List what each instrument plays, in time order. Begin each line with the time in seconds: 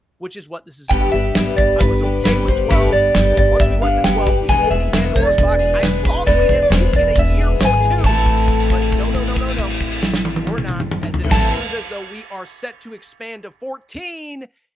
0.90 upright bass G1, twelve-string acoustic guitar G2 D3 G3 B3 D4 G4, clean electric guitar G5, kick, closed hi-hat
1.12 upright bass G1, twelve-string acoustic guitar B3 D4 G4, clean electric guitar E5
1.16 twelve-string acoustic guitar G3
1.35 upright bass G1, twelve-string acoustic guitar G3 B3 D4, snare, closed hi-hat
1.40 twelve-string acoustic guitar G4
1.57 upright bass G1, clean electric guitar D5, kick
1.80 upright bass G1, clean electric guitar B4, kick, closed hi-hat
2.03 twelve-string acoustic guitar G3 B3 D4 G4
2.24 upright bass G1, twelve-string acoustic guitar G3 B3 D4 G4, clean electric guitar B4, snare, closed hi-hat
2.48 twelve-string acoustic guitar G3 B3 D4 G4, clean electric guitar C5, kick
2.70 upright bass G1, twelve-string acoustic guitar G2 D3 G3 B3 D4 G4, clean electric guitar B4, kick, closed hi-hat
2.92 upright bass G1, twelve-string acoustic guitar G3 B3 D4 G4, clean electric guitar D5
3.15 upright bass G1, twelve-string acoustic guitar G3 B3 D4 G4, snare, closed hi-hat
3.37 upright bass G1, clean electric guitar D5, kick
3.60 upright bass G1, clean electric guitar E5, kick, closed hi-hat
3.81 twelve-string acoustic guitar G3 B3 D4 G4, clean electric guitar F5
4.04 upright bass G1, twelve-string acoustic guitar G3 B3 D4 G4, clean electric guitar G5, snare, closed hi-hat
4.26 twelve-string acoustic guitar G3 B3 D4 G4, kick
4.49 upright bass E1, twelve-string acoustic guitar E2 B2 E3 G#3 B3 G#4, clean electric guitar G#5, kick, closed hi-hat
4.70 upright bass E1, twelve-string acoustic guitar E3 G#3 B3 G#4, clean electric guitar E5
4.93 upright bass E1, twelve-string acoustic guitar E3 G#3 B3 G#4, snare, closed hi-hat
5.16 upright bass E1, clean electric guitar D5, kick
5.38 upright bass E1, kick, closed hi-hat
5.59 twelve-string acoustic guitar E3 G#3 B3 G#4
5.81 upright bass E1, twelve-string acoustic guitar E3 G#3 B3 G#4, clean electric guitar B4, snare, closed hi-hat
6.03 twelve-string acoustic guitar E3 G#3 B3 G#4, clean electric guitar B4, kick
6.26 upright bass E1, twelve-string acoustic guitar E2 B2 E3 G#3 B3 G#4, clean electric guitar D5, kick, closed hi-hat
6.47 upright bass E1, twelve-string acoustic guitar E3 G#3 B3 G#4, kick
6.63 clean electric guitar C5
6.70 upright bass E1, twelve-string acoustic guitar E3 G#3 B3 G#4, snare, closed hi-hat
6.93 upright bass E1, clean electric guitar D5, kick
7.16 upright bass E1, clean electric guitar E5, kick, closed hi-hat
7.38 twelve-string acoustic guitar E3 G#3 B3 G#4
7.59 upright bass G#1, twelve-string acoustic guitar E3 G#3 B3 G#4, snare, closed hi-hat
7.65 clean electric guitar G#5
7.80 twelve-string acoustic guitar E3 G#3 B3 G#4
7.98 twelve-string acoustic guitar A2
8.04 upright bass A1, twelve-string acoustic guitar E3, clean electric guitar A5, kick, crash
8.09 twelve-string acoustic guitar A3
8.13 twelve-string acoustic guitar C4
8.17 twelve-string acoustic guitar E4
8.26 kick, crash
8.37 crash
8.48 kick, crash
8.60 crash
8.70 kick, crash
8.82 crash
8.93 kick, crash
9.05 crash
9.15 kick, crash
9.27 crash
9.36 kick, crash
9.49 crash
9.59 kick, crash
9.70 crash
9.81 kick, crash
9.92 crash
10.03 snare
10.14 snare
10.25 high tom
10.36 high tom
10.47 high tom
10.58 mid tom
10.68 mid tom
10.80 mid tom
10.91 mid tom
11.03 mid tom
11.14 floor tom
11.24 twelve-string acoustic guitar A2, floor tom
11.29 upright bass A1, twelve-string acoustic guitar E3, clean electric guitar A5, kick, snare, crash
11.34 twelve-string acoustic guitar A3 C4
11.43 twelve-string acoustic guitar E4